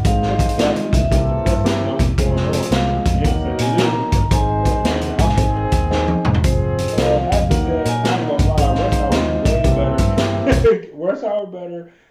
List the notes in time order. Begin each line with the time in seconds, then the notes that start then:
0.04 G#1 G#3 C4 D#4 G#4 C5 F5, kick, closed hi-hat, muted conga
0.22 snare, muted conga
0.39 kick, closed hi-hat, high conga
0.49 closed hi-hat
0.58 G#3 C4 D#4 F4 D#5, snare, closed hi-hat, muted conga
0.76 closed hi-hat, muted conga, high conga
0.93 C2 E5, kick, closed hi-hat
1.01 D#2, low conga
1.11 C2 E3 A#3 C4 E4 G4 A4, kick, closed hi-hat, high conga
1.29 muted conga
1.46 G2, kick, closed hi-hat
1.64 A#3 C4 E4 G4, snare, closed hi-hat, high conga
1.81 muted conga, high conga
1.99 E1, kick, closed hi-hat, low conga
2.18 F1 F3 G#3 C4 F4 G#4 C5, kick, closed hi-hat
2.36 snare
2.52 closed hi-hat, high conga
2.62 closed hi-hat
2.71 C2 G#3 C4 F4 G#4 F5, snare, closed hi-hat
2.89 high conga
3.06 F2, kick, closed hi-hat
3.14 low conga
3.23 D#2 F#3 A#3 D#4 F#4 A#4 F#5, kick, closed hi-hat, high conga
3.59 A#2 G#5, closed hi-hat
3.77 A#3 D#4 F#4 A#4 A#5, snare, closed hi-hat, muted conga, high conga
3.95 high conga
4.12 G1, kick, closed hi-hat, low conga
4.31 G#1 G#3 C4 D#4 G#4 C5 G#5, kick, closed hi-hat
4.49 muted conga
4.65 kick, closed hi-hat, high conga
4.84 D#2 C4 D#4 G#4 C5 F#5, snare, closed hi-hat
5.01 closed hi-hat, high conga
5.19 G#2 G#5, kick, closed hi-hat
5.27 snare, low conga
5.37 G#1 D#3 C4 D#4 G#4 C5, kick, closed hi-hat, muted conga, high conga
5.57 muted conga
5.72 D#2, kick, closed hi-hat, high conga
5.91 C4 D#4 G#4 C5, snare, muted conga, high conga
6.08 high tom, high conga
6.25 E1, mid tom, low conga
6.34 floor tom
6.44 F1 F3 C4 F4 G#4 C5, kick, closed hi-hat
6.78 closed hi-hat, high conga
6.88 closed hi-hat
6.97 C2 C4 F4 G#4 C5 F5, snare, closed hi-hat
7.16 muted conga, high conga
7.32 F2, kick, closed hi-hat
7.40 low conga
7.50 D#2 F#3 A#3 D#4 F#4 A#4 F#5, kick, closed hi-hat, muted conga, high conga
7.85 A#2 G#5, closed hi-hat
8.04 A#3 D#4 F#4 A#4 F#5, snare, closed hi-hat, high conga
8.21 muted conga, high conga
8.38 G1, kick, closed hi-hat, low conga
8.57 G#1 G#3 C4 D#4 G#4 C5 F5, kick, closed hi-hat
8.75 snare
8.92 kick, closed hi-hat, high conga
9.11 D#2 G#3 C4 D#4 F4 D#5, snare, closed hi-hat
9.29 muted conga, high conga
9.45 G#2 E5, kick, closed hi-hat
9.54 low conga
9.63 C2 E3 A#3 C4 E4 G4 A4, kick, closed hi-hat, high conga
9.98 G2, kick, closed hi-hat
10.17 A#3 C4 E4 G4, snare, closed hi-hat, muted conga, high conga
10.35 muted conga, high conga
10.52 E1, kick, closed hi-hat, low conga